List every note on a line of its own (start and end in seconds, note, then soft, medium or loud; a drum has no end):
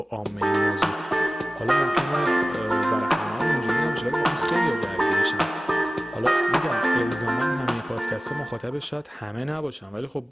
0.25 muted clean electric guitar stroke soft
0.25 kick loud
0.25 closed hi-hat medium
0.25 shaker medium
0.41 0.52 D#4 medium
0.41 0.53 G4 medium
0.41 0.54 A4 medium
0.41 shaker medium
0.54 0.70 D#4 medium
0.54 0.70 G4 medium
0.54 0.69 A4 medium
0.54 closed hi-hat medium
0.54 shaker medium
0.70 muted clean electric guitar stroke soft
0.70 shaker medium
0.82 snare loud
0.82 clap medium
0.82 closed hi-hat medium
0.82 shaker medium
0.98 muted clean electric guitar stroke soft
0.98 shaker soft
1.11 1.30 D#4 medium
1.11 1.27 G4 medium
1.11 1.26 A4 medium
1.11 kick medium
1.11 closed hi-hat medium
1.11 shaker soft
1.27 muted clean electric guitar stroke soft
1.27 shaker soft
1.40 kick loud
1.40 closed hi-hat medium
1.40 shaker medium
1.56 muted clean electric guitar stroke soft
1.56 shaker soft
1.68 1.88 F4 medium
1.68 1.84 G4 medium
1.68 1.84 D#5 medium
1.68 closed hi-hat medium
1.84 muted clean electric guitar stroke soft
1.84 shaker medium
1.97 muted clean electric guitar stroke soft
1.97 snare loud
1.97 clap medium
1.97 closed hi-hat medium
1.97 shaker medium
2.13 2.25 F4 medium
2.13 2.26 G4 medium
2.13 2.25 D5 medium
2.13 shaker medium
2.25 2.45 C4 medium
2.25 2.42 F4 medium
2.25 2.40 A4 medium
2.25 closed hi-hat medium
2.25 shaker medium
2.42 muted clean electric guitar stroke soft
2.42 kick medium
2.42 shaker soft
2.54 muted clean electric guitar stroke soft
2.54 kick loud
2.54 closed hi-hat medium
2.54 shaker medium
2.70 2.81 C4 medium
2.70 2.82 F4 medium
2.70 2.84 A4 medium
2.70 shaker medium
2.82 2.98 C4 medium
2.82 2.99 F4 medium
2.82 2.98 C5 medium
2.82 closed hi-hat medium
2.82 shaker soft
2.99 muted clean electric guitar stroke soft
2.99 shaker soft
3.10 snare loud
3.10 clap medium
3.10 closed hi-hat medium
3.10 shaker medium
3.27 muted clean electric guitar stroke soft
3.27 shaker soft
3.39 3.59 A#3 medium
3.39 3.56 F4 medium
3.39 3.55 A4 medium
3.39 kick medium
3.39 closed hi-hat medium
3.39 shaker soft
3.56 muted clean electric guitar stroke soft
3.56 shaker soft
3.68 3.88 A#3 medium
3.68 3.85 F4 medium
3.68 3.83 A4 medium
3.68 kick loud
3.68 closed hi-hat medium
3.68 shaker medium
3.85 muted clean electric guitar stroke soft
3.85 shaker soft
3.97 muted clean electric guitar stroke soft
3.97 kick medium
3.97 closed hi-hat medium
4.13 4.24 A#3 medium
4.13 4.25 F4 medium
4.13 4.25 A4 medium
4.13 shaker medium
4.26 muted clean electric guitar stroke soft
4.26 snare loud
4.26 clap medium
4.26 closed hi-hat medium
4.26 shaker medium
4.41 4.53 A#3 soft
4.41 4.54 F4 medium
4.41 4.54 A4 medium
4.41 shaker medium
4.54 4.73 A#3 medium
4.54 4.70 F4 medium
4.54 4.70 A#4 medium
4.54 closed hi-hat medium
4.54 shaker medium
4.70 muted clean electric guitar stroke soft
4.70 shaker medium
4.83 muted clean electric guitar stroke soft
4.83 kick loud
4.83 closed hi-hat medium
4.83 shaker medium
4.98 5.10 D#4 medium
4.98 5.11 G4 medium
4.98 5.12 A4 medium
4.98 shaker medium
5.11 5.27 D#4 medium
5.11 5.27 G4 medium
5.11 5.26 A4 medium
5.11 closed hi-hat medium
5.11 shaker medium
5.27 muted clean electric guitar stroke soft
5.27 shaker soft
5.39 snare loud
5.39 clap medium
5.39 closed hi-hat medium
5.39 shaker medium
5.56 muted clean electric guitar stroke soft
5.56 shaker soft
5.68 5.88 D#4 medium
5.68 5.84 G4 medium
5.68 5.83 A4 medium
5.68 kick medium
5.68 closed hi-hat medium
5.68 shaker soft
5.84 muted clean electric guitar stroke soft
5.84 shaker soft
5.97 kick loud
5.97 closed hi-hat medium
5.97 shaker medium
6.13 muted clean electric guitar stroke soft
6.13 shaker soft
6.25 6.45 F4 medium
6.25 6.42 G4 medium
6.25 6.41 D#5 medium
6.25 closed hi-hat medium
6.42 muted clean electric guitar stroke soft
6.42 shaker soft
6.54 muted clean electric guitar stroke soft
6.54 snare loud
6.54 clap medium
6.54 closed hi-hat medium
6.54 shaker medium
6.70 6.82 F4 soft
6.70 6.83 G4 soft
6.70 6.82 D5 medium
6.70 shaker medium
6.83 7.02 C4 medium
6.83 6.99 F4 medium
6.83 6.97 A4 medium
6.83 closed hi-hat medium
6.83 shaker medium
6.98 muted clean electric guitar stroke medium
6.98 kick medium
6.98 shaker soft
7.11 muted clean electric guitar stroke soft
7.11 kick loud
7.11 closed hi-hat medium
7.11 shaker medium
7.27 7.38 C4 medium
7.27 7.39 F4 medium
7.27 7.41 A4 medium
7.27 shaker medium
7.40 7.56 C4 medium
7.40 7.56 F4 medium
7.40 7.55 C5 medium
7.40 closed hi-hat medium
7.40 shaker medium
7.56 muted clean electric guitar stroke soft
7.56 shaker medium
7.68 snare loud
7.68 clap medium
7.68 closed hi-hat medium
7.68 shaker medium
7.84 muted clean electric guitar stroke soft
7.84 shaker soft
7.97 8.16 A#3 medium
7.97 8.13 F4 medium
7.97 8.12 A4 medium
7.97 kick medium
7.97 closed hi-hat medium
7.97 shaker soft
8.13 muted clean electric guitar stroke soft
8.13 shaker soft
8.25 8.45 A#3 medium
8.25 8.41 F4 medium
8.25 8.40 A4 medium
8.25 kick loud
8.25 closed hi-hat medium
8.25 shaker medium
8.41 muted clean electric guitar stroke soft
8.41 shaker soft
8.54 muted clean electric guitar stroke soft
8.54 kick medium
8.54 closed hi-hat medium
8.54 shaker medium
8.70 8.82 A#3 soft
8.70 8.82 F4 medium
8.70 8.83 A4 medium
8.70 shaker medium
8.83 muted clean electric guitar stroke soft
8.83 snare loud
8.83 clap medium
8.83 closed hi-hat medium
8.83 shaker medium
8.99 9.10 A#3 medium
8.99 9.11 F4 medium
8.99 9.11 A4 medium
8.99 shaker medium
9.11 9.30 A#3 medium
9.11 9.27 F4 medium
9.11 9.27 A#4 loud
9.11 kick loud
9.11 closed hi-hat medium
9.11 shaker medium
9.27 muted clean electric guitar stroke soft
9.27 shaker medium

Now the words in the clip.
عامه این موضوع. حالا ممکنه برای هممون اینجوری نباشه ولی واقعا خیلی ها درگیرشن. حالا میگم الزاما همه پادکست ها مخاطب شاید همه نباشن ولی خب